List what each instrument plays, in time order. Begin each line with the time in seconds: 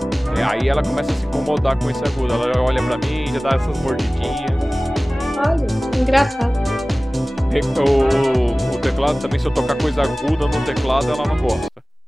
Already playing: string section D4 B4 E5
0.01 analog synth bass C2, reed electric piano G3 C4 D4 E4 B4, closed hi-hat
0.12 analog synth bass C2, kick, snare
0.25 horn section E3 E4, closed hi-hat
0.36 analog synth bass C3, reed electric piano G3 C4 D4 E4 B4, open hi-hat
0.49 closed hi-hat
0.60 analog synth bass C2, kick
0.74 reed electric piano G3 C4 D4 E4 D5, closed hi-hat
0.84 analog synth bass C3, open hi-hat
0.98 analog synth bass C2, closed hi-hat
1.08 analog synth bass C2, reed electric piano G3 C4 D4 E4 B4, kick, snare
1.22 closed hi-hat
1.33 analog synth bass C3, open hi-hat
1.46 closed hi-hat
1.57 analog synth bass B1, reed electric piano A3 B3 D#4 F#4 B4, string section D#4 A5, kick
1.71 closed hi-hat
1.81 analog synth bass B2, open hi-hat
1.94 analog synth bass B1, reed electric piano A3 B3 D#4 F#4 B4, closed hi-hat
2.05 analog synth bass B1, kick, snare
2.19 closed hi-hat
2.29 analog synth bass B2, reed electric piano A3 B3 D#4 F#4 B4, open hi-hat
2.43 closed hi-hat
2.54 analog synth bass B1, kick
2.67 reed electric piano A3 B3 D#4 F#4 B4, closed hi-hat
2.78 analog synth bass B2, horn section F#3 F#4, open hi-hat
2.91 analog synth bass B1, closed hi-hat
3.02 analog synth bass B1, reed electric piano A3 B3 D#4 F#4 B4, kick, snare
3.16 closed hi-hat
3.26 analog synth bass B2, open hi-hat
3.40 closed hi-hat
3.50 analog synth bass E2, reed electric piano G#3 D4 E4 F#4 B4, horn section G#3 G#4, string section D4 G#4 F#5, kick
3.64 closed hi-hat
3.75 analog synth bass E1, open hi-hat
3.88 analog synth bass E2, reed electric piano G#3 D4 E4 F#4 B4, closed hi-hat
3.99 analog synth bass E2, kick, snare
4.13 closed hi-hat
4.23 analog synth bass E1, reed electric piano G#3 D4 E4 F#4 B4, open hi-hat
4.37 closed hi-hat
4.48 analog synth bass E2, kick
4.61 reed electric piano G#3 D4 E4 F#4 E5, closed hi-hat
4.72 analog synth bass E1, open hi-hat
4.85 closed hi-hat
4.95 analog synth bass E2, reed electric piano G#3 D4 E4 F#4 B4, kick, snare
5.09 horn section D4 D5, closed hi-hat
5.20 analog synth bass E1, open hi-hat
5.34 closed hi-hat
5.44 analog synth bass A1, reed electric piano A3 C4 E4 G4 B4, string section C4 B4 G5, kick, shaker
5.58 closed hi-hat
5.69 analog synth bass A2, open hi-hat, shaker
5.81 analog synth bass A1, reed electric piano A3 C4 E4 G4 B4, closed hi-hat, shaker
5.93 analog synth bass A1, kick, snare, shaker
6.06 closed hi-hat
6.17 analog synth bass A2, reed electric piano A3 C4 E4 G4 B4, open hi-hat, shaker
6.30 closed hi-hat, shaker
6.41 analog synth bass A1, kick, shaker
6.54 reed electric piano A3 C4 E4 G4 D5, closed hi-hat
6.65 analog synth bass A2, horn section G3 G4, open hi-hat, shaker
6.79 analog synth bass A1, closed hi-hat, shaker
6.89 analog synth bass A1, reed electric piano G3 C4 D4 E4 B4, kick, snare, shaker
7.03 closed hi-hat
7.14 analog synth bass C3, string section D4 E5, open hi-hat, shaker
7.27 closed hi-hat, shaker
7.37 analog synth bass C2, reed electric piano G3 C4 D4 E4 B4, kick, shaker
7.51 closed hi-hat
7.62 analog synth bass C3, open hi-hat, shaker
7.75 analog synth bass C2, reed electric piano G3 C4 D4 E4 B4, closed hi-hat, shaker
7.86 analog synth bass C2, kick, snare, shaker
7.99 horn section E3 E4, closed hi-hat
8.10 analog synth bass C3, reed electric piano G3 C4 D4 E4 B4, open hi-hat, shaker
8.24 closed hi-hat, shaker
8.34 analog synth bass C2, kick, shaker
8.47 reed electric piano G3 C4 D4 E4 D5, closed hi-hat
8.59 analog synth bass C3, open hi-hat, shaker
8.72 analog synth bass C2, closed hi-hat, shaker
8.82 analog synth bass C2, reed electric piano G3 C4 D4 E4 B4, kick, snare, shaker
8.96 closed hi-hat
9.07 analog synth bass C3, open hi-hat, shaker
9.21 closed hi-hat, shaker
9.31 analog synth bass B1, reed electric piano A3 B3 D#4 F#4 B4, string section D#4 A5, kick, shaker
9.45 closed hi-hat
9.55 analog synth bass B2, open hi-hat, shaker
9.68 analog synth bass B1, reed electric piano A3 B3 D#4 F#4 B4, closed hi-hat, shaker
9.80 analog synth bass B1, kick, snare, shaker
9.93 closed hi-hat
10.03 analog synth bass B2, reed electric piano A3 B3 D#4 F#4 B4, open hi-hat, shaker
10.18 closed hi-hat, shaker
10.28 analog synth bass B1, kick, shaker
10.41 reed electric piano A3 B3 D#4 F#4 B4, closed hi-hat
10.52 analog synth bass B2, horn section F#3 F#4, open hi-hat, shaker
10.66 analog synth bass B1, closed hi-hat, shaker
10.76 analog synth bass B1, reed electric piano A3 B3 D#4 F#4 B4, kick, snare, shaker
10.90 closed hi-hat
11.01 analog synth bass B2, open hi-hat, shaker
11.14 closed hi-hat, shaker
11.25 analog synth bass E2, reed electric piano G#3 D4 E4 F#4 B4, horn section G#3 G#4, string section F#4 D5 G#5, kick, shaker
11.38 closed hi-hat
11.49 analog synth bass E1, open hi-hat, shaker
11.62 analog synth bass E2, reed electric piano G#3 D4 E4 F#4 B4, closed hi-hat, shaker